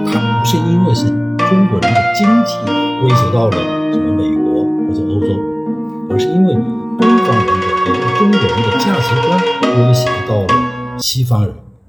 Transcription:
0.00 0.11 D#3 soft
0.12 3.45 A#2 medium
0.12 0.92 A#4 medium
0.54 0.95 F3 soft
0.96 1.37 D4 medium
1.39 1.79 F3 soft
1.39 1.50 D5 medium
1.81 2.21 F4 soft
1.81 1.88 F5 medium
1.88 1.94 D#5 medium
1.95 2.24 F5 medium
2.23 2.63 F3 soft
2.23 2.66 D5 medium
2.64 3.05 D4 medium
2.64 3.09 A#4 medium
3.08 3.48 F3 soft
3.08 3.21 D5 medium
3.50 6.95 D#3 medium
3.50 6.07 D#5 medium
3.93 4.34 A#3 soft
4.36 4.77 F#4 soft
4.78 5.20 A#3 soft
5.22 5.64 A#4 soft
5.66 6.09 A#3 soft
6.10 6.53 F#4 soft
6.55 6.97 A#3 soft
6.99 7.83 F#3 medium
6.99 7.08 C#5 medium
7.09 7.15 C#5 soft
7.18 7.23 C#5 soft
7.25 7.31 C#5 medium
7.32 7.38 C#5 medium
7.40 7.46 C#5 soft
7.48 7.53 C#5 medium
7.55 7.60 C#5 soft
7.62 7.68 C#5 medium
7.69 7.75 C#5 soft
7.77 7.83 C#5 medium
7.86 8.56 C#4 soft
7.86 8.56 F#4 soft
7.86 8.56 A#4 soft
7.86 7.91 C#5 soft
7.94 7.99 C#5 medium
8.02 8.07 C#5 medium
8.08 8.14 C#5 medium
8.15 8.21 C#5 medium
8.33 8.39 A#4 medium
8.41 8.47 A#4 soft
8.49 8.54 A#4 medium
8.57 8.62 A#4 medium
8.64 8.69 A#4 medium
8.71 9.58 C#3 medium
8.71 8.77 A#4 soft
8.79 8.85 A#4 medium
8.87 8.92 A#4 soft
8.94 8.99 A#4 soft
9.01 9.07 A#4 soft
9.09 9.14 A#4 medium
9.16 9.22 A#4 soft
9.23 9.29 A#4 medium
9.32 9.37 A#4 soft
9.38 9.44 A#4 medium
9.46 9.52 A#4 medium
9.61 10.31 C#4 soft
9.61 10.31 F#4 soft
9.61 10.31 A#4 soft
9.61 10.06 D#5 medium
10.06 10.18 C#5 medium
10.48 11.02 B2 medium
10.48 11.02 C#5 medium

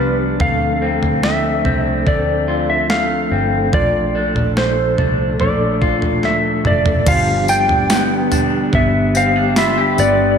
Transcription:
0.00 0.38 C2 medium
0.00 0.58 F3 medium
0.00 7.03 F3 medium
0.00 0.37 G3 medium
0.00 0.37 B3 medium
0.00 0.39 B3 medium
0.00 0.81 D4 soft
0.00 7.03 D4 medium
0.00 2.48 F4 medium
0.00 0.36 G4 medium
0.00 0.16 B4 medium
0.00 0.36 F6 medium
0.40 0.99 D2 medium
0.40 7.02 A3 medium
0.40 1.23 A3 medium
0.40 3.70 C4 medium
0.40 3.70 A4 medium
0.40 1.23 F5 loud
0.40 kick medium
0.40 floor tom loud
0.82 1.64 C4 medium
1.02 1.62 D2 medium
1.02 floor tom medium
1.23 2.06 A3 medium
1.23 1.86 E5 medium
1.23 snare loud
1.64 2.04 C2 medium
1.64 3.30 C4 medium
1.64 floor tom medium
1.86 2.07 D5 medium
2.06 3.28 D2 medium
2.06 2.89 A3 medium
2.06 2.71 D5 medium
2.06 kick medium
2.06 floor tom medium
2.48 5.81 F4 medium
2.70 2.90 E5 medium
2.90 4.56 A3 medium
2.90 3.49 F5 medium
2.90 snare loud
3.31 3.71 G1 medium
3.31 3.82 C4 soft
3.73 4.33 A#1 medium
3.73 7.03 A#2 soft
3.73 7.06 F3 medium
3.73 7.03 A4 medium
3.73 4.53 D5 medium
3.73 kick medium
3.73 floor tom loud
4.15 4.98 D4 medium
4.35 4.95 A#1 medium
4.35 floor tom medium
4.57 5.39 A3 medium
4.57 5.40 C5 medium
4.57 snare medium
4.98 5.38 C2 medium
4.98 6.64 D4 medium
4.98 floor tom medium
5.40 6.23 A#1 medium
5.40 6.22 A3 medium
5.40 6.61 D5 medium
5.40 floor tom medium
5.81 7.93 F4 medium
5.81 kick medium
6.02 floor tom medium
6.23 6.63 D2 medium
6.23 7.15 A3 medium
6.23 6.67 E5 medium
6.23 snare soft
6.65 7.05 F1 medium
6.65 7.48 D4 soft
6.65 7.09 D5 medium
6.65 mid tom medium
6.86 floor tom medium
7.06 8.69 G1 loud
7.06 10.38 D3 medium
7.06 10.38 F3 medium
7.06 10.37 G3 medium
7.06 10.37 B3 medium
7.06 10.37 D4 medium
7.06 10.37 G4 medium
7.06 7.49 F5 medium
7.06 kick medium
7.06 floor tom loud
7.06 crash medium
7.06 tambourine medium
7.48 8.30 D4 medium
7.48 8.78 G5 medium
7.48 8.29 G6 medium
7.48 tambourine medium
7.69 floor tom medium
7.90 8.72 B3 medium
7.90 snare loud
7.90 tambourine loud
8.32 9.14 D4 medium
8.32 floor tom medium
8.32 tambourine medium
8.73 9.94 G1 medium
8.73 9.97 B3 medium
8.73 9.17 E5 medium
8.73 kick medium
8.73 floor tom medium
9.15 9.36 C4 medium
9.15 9.57 F5 medium
9.15 tambourine medium
9.36 10.38 D4 soft
9.56 9.78 F4 medium
9.56 10.00 E5 medium
9.56 10.37 B5 medium
9.56 snare loud
9.56 tambourine medium
9.78 10.38 G4 medium
9.98 10.38 G1 loud
9.98 10.38 B3 medium
9.98 10.38 D5 medium
9.98 tambourine medium

